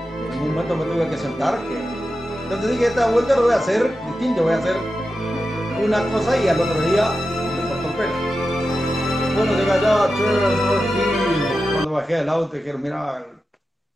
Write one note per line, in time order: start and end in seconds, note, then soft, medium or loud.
0.00 1.51 A1 medium
0.00 0.10 C4 soft
0.00 0.10 B5 medium
0.09 0.27 A3 soft
0.09 0.26 E4 soft
0.09 0.45 A4 medium
0.09 0.27 C5 soft
0.09 0.81 C6 medium
0.27 0.46 C4 soft
0.27 0.46 A4 soft
0.27 0.45 E5 soft
0.45 0.63 A3 soft
0.45 0.63 E4 soft
0.45 0.81 G4 soft
0.45 0.64 C5 soft
0.64 0.81 C4 soft
0.64 0.82 A4 soft
0.64 0.82 E5 soft
0.81 0.98 A3 soft
0.81 0.98 E4 soft
0.81 1.17 A4 soft
0.81 0.98 C5 soft
0.81 1.56 D6 medium
0.99 1.17 C4 soft
0.99 1.17 A4 soft
0.99 1.17 E5 soft
1.17 1.36 A3 soft
1.17 1.36 E4 soft
1.17 1.54 G4 medium
1.17 1.36 C5 soft
1.36 1.54 C4 soft
1.36 1.55 A4 soft
1.36 1.55 E5 soft
1.54 3.67 E1 medium
1.54 1.72 G#3 soft
1.54 1.72 E4 soft
1.54 2.96 G#4 medium
1.54 1.72 B4 soft
1.54 1.72 D5 soft
1.54 3.49 E6 medium
1.73 1.92 B3 soft
1.73 1.92 D4 soft
1.73 1.92 G#4 soft
1.73 1.92 E5 soft
1.92 2.10 G#3 soft
1.92 2.10 E4 soft
1.92 2.10 B4 soft
1.92 2.10 D5 soft
2.09 2.27 B3 soft
2.09 2.28 D4 soft
2.09 2.28 G#4 soft
2.09 2.28 E5 soft
2.28 2.45 G#3 soft
2.28 2.44 E4 soft
2.28 2.45 B4 soft
2.28 2.45 D5 soft
2.45 2.64 B3 soft
2.45 2.63 D4 soft
2.45 2.64 G#4 soft
2.45 2.64 E5 soft
2.63 2.81 G#3 soft
2.63 2.81 E4 soft
2.63 2.82 B4 soft
2.63 2.82 D5 soft
2.81 2.99 B3 soft
2.81 2.99 D4 soft
2.81 2.99 G#4 soft
2.81 2.99 E5 soft
2.99 3.16 G#3 soft
2.99 3.71 E4 medium
2.99 3.16 E4 soft
2.99 3.16 B4 soft
2.99 3.16 D5 soft
3.16 3.35 B3 soft
3.16 3.35 D4 soft
3.16 3.35 G#4 soft
3.16 3.35 E5 soft
3.35 3.53 G#3 soft
3.35 3.53 E4 soft
3.35 3.54 B4 soft
3.35 3.54 D5 soft
3.53 3.71 B3 soft
3.53 3.71 D4 soft
3.53 3.72 G#4 soft
3.53 3.72 E5 soft
3.53 3.72 C6 medium
3.70 5.83 A1 medium
3.70 3.88 A3 soft
3.70 4.41 C4 soft
3.70 3.87 E4 soft
3.70 3.89 C5 soft
3.70 4.06 A5 medium
3.88 4.07 C4 soft
3.88 4.07 A4 soft
3.88 4.08 E5 soft
4.06 4.25 A3 soft
4.06 4.25 E4 soft
4.06 4.26 C5 soft
4.06 4.43 B5 medium
4.23 4.42 C4 soft
4.23 4.44 A4 soft
4.23 4.44 E5 soft
4.41 4.59 A3 soft
4.41 4.59 E4 soft
4.41 5.15 E4 medium
4.41 4.61 C5 medium
4.41 5.15 C6 medium
4.59 4.78 C4 soft
4.59 4.80 A4 soft
4.59 4.80 E5 soft
4.78 4.97 A3 soft
4.78 4.97 E4 soft
4.78 4.98 C5 soft
4.98 5.16 C4 soft
4.98 5.16 A4 soft
4.98 5.16 E5 soft
5.14 5.32 A3 medium
5.14 5.32 E4 medium
5.14 5.86 B4 medium
5.14 5.31 C5 soft
5.14 5.68 D6 medium
5.34 5.52 C4 soft
5.34 5.52 A4 soft
5.34 5.52 E5 soft
5.52 5.70 A3 soft
5.52 5.70 E4 soft
5.52 5.70 C5 soft
5.70 5.87 C4 medium
5.70 5.87 A4 soft
5.70 5.88 E5 soft
5.70 5.88 F6 medium
5.85 7.93 F1 medium
5.85 6.04 A3 medium
5.85 6.04 E4 medium
5.85 6.04 F4 medium
5.85 6.21 A4 medium
5.85 6.04 C5 medium
5.85 7.97 E6 loud
6.05 6.22 C4 soft
6.05 6.22 E4 soft
6.05 6.22 A4 soft
6.05 6.22 E5 soft
6.21 6.40 A3 medium
6.21 6.39 E4 medium
6.21 6.40 F4 medium
6.21 6.56 G4 medium
6.21 6.39 C5 medium
6.39 6.57 C4 soft
6.39 6.58 E4 soft
6.39 6.57 A4 soft
6.39 6.57 E5 soft
6.56 6.74 A3 medium
6.56 6.73 E4 medium
6.56 6.74 F4 medium
6.56 6.92 A4 medium
6.56 6.73 C5 medium
6.73 6.93 C4 medium
6.73 6.93 E4 medium
6.73 6.91 A4 medium
6.73 6.92 E5 medium
6.91 7.10 A3 soft
6.91 7.09 E4 medium
6.91 7.10 F4 medium
6.91 7.27 G4 medium
6.91 7.09 C5 medium
7.10 7.28 C4 medium
7.10 7.28 E4 medium
7.10 7.28 A4 medium
7.10 7.27 E5 medium
7.26 7.44 A3 medium
7.26 7.43 E4 medium
7.26 7.98 F4 medium
7.26 7.44 F4 medium
7.26 7.43 C5 medium
7.45 7.63 C4 medium
7.45 7.63 E4 soft
7.45 7.62 A4 soft
7.45 7.63 E5 soft
7.62 7.80 A3 medium
7.62 7.80 E4 soft
7.62 7.80 F4 medium
7.62 7.80 C5 medium
7.79 7.96 C4 medium
7.79 7.98 E4 medium
7.79 7.93 A4 soft
7.79 7.97 E5 medium
7.94 10.04 F1 medium
7.94 10.04 C4 medium
7.94 8.63 F4 medium
7.94 8.62 A4 medium
7.94 8.66 A4 medium
7.94 9.32 C5 medium
7.94 8.32 C6 medium
8.33 8.68 D6 medium
8.66 9.02 E4 medium
8.66 9.37 G4 medium
8.66 10.05 A4 medium
8.66 9.38 E6 loud
9.03 10.08 D4 medium
9.36 9.72 F4 medium
9.36 10.05 D5 medium
9.36 10.08 F6 loud
9.71 10.07 A4 medium
10.06 11.53 G1 medium
10.06 10.79 B3 medium
10.06 10.79 G4 medium
10.06 10.77 B4 medium
10.06 11.50 B4 medium
10.06 10.78 D5 medium
10.06 10.26 D6 loud
10.26 10.44 F6 loud
10.45 10.81 E6 loud
10.80 11.54 A3 medium
10.80 11.54 F4 medium
10.80 11.52 B4 medium
10.80 11.52 D5 medium
10.80 11.18 F6 loud
11.15 11.34 G6 medium
11.36 11.54 A6 loud
11.53 11.85 B1 medium
11.53 11.85 D4 medium
11.53 11.85 E4 medium
11.53 11.85 G4 medium
11.53 11.85 B4 medium
11.53 11.85 G6 loud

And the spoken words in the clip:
En un momento me tuve que sentar, que... Entonces dije, esta vuelta lo voy a hacer distinto, voy a hacer una cosa y al otro día me corto el pelo. Bueno, llega ya, che, por fin, cuando bajé del auto dijeron, mira,